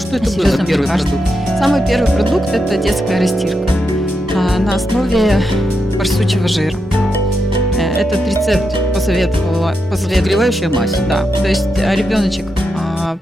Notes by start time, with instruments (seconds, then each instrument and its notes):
Already playing: upright bass E2, nylon-string guitar E3 G3 C#4 F#4
0.05 closed hi-hat, shaker
0.25 kick, closed hi-hat, shaker
0.45 upright bass D2, nylon-string guitar D3 F#3 C#4 E4, kick, cross-stick, closed hi-hat, shaker
0.66 closed hi-hat, shaker
0.85 nylon-string guitar F#3 C#4 E4, closed hi-hat, shaker
1.05 vibraphone F5, kick, cross-stick, closed hi-hat, shaker
1.25 upright bass A1, nylon-string guitar A2, vibraphone F#5, kick, closed hi-hat, shaker
1.46 nylon-string guitar F#3 C#4 E4, vibraphone E5, closed hi-hat, shaker
1.65 vibraphone D5, cross-stick, closed hi-hat, shaker
1.86 vibraphone C#5, kick, closed hi-hat, shaker
2.06 upright bass D2, nylon-string guitar D3 F#3 C#4 E4, vibraphone B4, kick, closed hi-hat, shaker
2.26 vibraphone D4, cross-stick, closed hi-hat, shaker
2.46 nylon-string guitar F#3 C#4 E4, vibraphone F#4, closed hi-hat, shaker
2.67 vibraphone A4, closed hi-hat, shaker
2.87 upright bass A1, nylon-string guitar A2, vibraphone B4, kick, cross-stick, closed hi-hat, shaker
3.07 nylon-string guitar F#3 C#4 E4, vibraphone F#4, closed hi-hat, shaker
3.27 closed hi-hat, shaker
3.47 closed hi-hat, shaker
3.67 upright bass D2, nylon-string guitar D3 F#3 C#4 E4, kalimba A4, kick, cross-stick, closed hi-hat, shaker
3.88 kalimba F#4, closed hi-hat, shaker
4.08 closed hi-hat, shaker
4.28 nylon-string guitar F#3 C#4 E4, kalimba A4, kick, cross-stick, closed hi-hat, shaker
4.48 upright bass A1, nylon-string guitar A2, kick, closed hi-hat, shaker
4.69 kalimba C#5, closed hi-hat, shaker
4.89 nylon-string guitar F#3 C#4 E4, cross-stick, closed hi-hat, shaker
5.09 kalimba B4, kick, closed hi-hat, shaker
5.29 upright bass A1, nylon-string guitar A2 G3 C4 D4, kalimba A4, kick, closed hi-hat, shaker
5.49 nylon-string guitar G3 C4 D4, kalimba G4, cross-stick, closed hi-hat, shaker
5.70 closed hi-hat, shaker
5.90 kalimba F#4, kick, closed hi-hat, shaker
6.10 upright bass G#1, nylon-string guitar G#2 F#3 A#3 C4, kick, cross-stick, closed hi-hat, shaker
6.31 kalimba G#4, closed hi-hat, shaker
6.50 closed hi-hat, shaker
6.71 kick, closed hi-hat, shaker
6.91 upright bass G1, nylon-string guitar G3 B3 F#4 A4, kalimba A4, kick, cross-stick, closed hi-hat, shaker
7.11 kalimba B4, closed hi-hat, shaker
7.32 closed hi-hat, shaker
7.52 nylon-string guitar B3 F#4 A4, kalimba B4, kick, cross-stick, closed hi-hat, shaker
7.72 upright bass D2, nylon-string guitar D3 B3 F#4 A4, kick, closed hi-hat, shaker
7.93 kalimba D5, closed hi-hat, shaker
8.12 nylon-string guitar B3 F#4 A4, cross-stick, closed hi-hat, shaker
8.33 kalimba D#5, kick, closed hi-hat, shaker
8.53 upright bass B1, nylon-string guitar B2 A3 D#4 G4, kick, closed hi-hat, shaker
8.73 nylon-string guitar A3 D#4 G4, kalimba B4, cross-stick, closed hi-hat, shaker
8.94 closed hi-hat, shaker
9.14 kalimba A4, kick, closed hi-hat, shaker
9.34 upright bass F#2, nylon-string guitar A3 D#4 G4, kick, cross-stick, closed hi-hat, shaker
9.54 closed hi-hat, shaker
9.74 closed hi-hat, shaker
9.94 kick, closed hi-hat, shaker
10.14 upright bass E2, nylon-string guitar E3 G3 D4 F#4, kalimba A4, kick, cross-stick, closed hi-hat, shaker
10.32 kalimba B4, closed hi-hat, shaker
10.54 closed hi-hat, shaker
10.73 nylon-string guitar G3 D4 F#4, kalimba B4, kick, cross-stick, closed hi-hat, shaker
10.93 upright bass B1, nylon-string guitar B2 G3 D4 F#4, kalimba C#5, kick, closed hi-hat, shaker
11.12 kalimba D5, closed hi-hat
11.16 shaker
11.33 nylon-string guitar G3 D4 F#4, kalimba D5, cross-stick, closed hi-hat, shaker
11.54 kalimba C#5, kick, closed hi-hat, shaker
11.75 upright bass A1, nylon-string guitar A2 G3 C#4 F#4, kick, closed hi-hat, shaker
11.95 nylon-string guitar G3 C#4 F#4, cross-stick, closed hi-hat, shaker
12.16 closed hi-hat, shaker
12.36 kick, closed hi-hat, shaker
12.56 upright bass E2, nylon-string guitar E3 G3 C#4 F#4, kick, cross-stick, closed hi-hat, shaker
12.77 closed hi-hat, shaker
12.97 closed hi-hat, shaker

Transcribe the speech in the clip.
что это было первый продукт? Самый первый продукт– это детская растирка. а, на основе барсучьего жира. Э, этот рецепт посоветовала... Ну, посоветовала согревающая мазь. Да, то есть а, ребеночек а,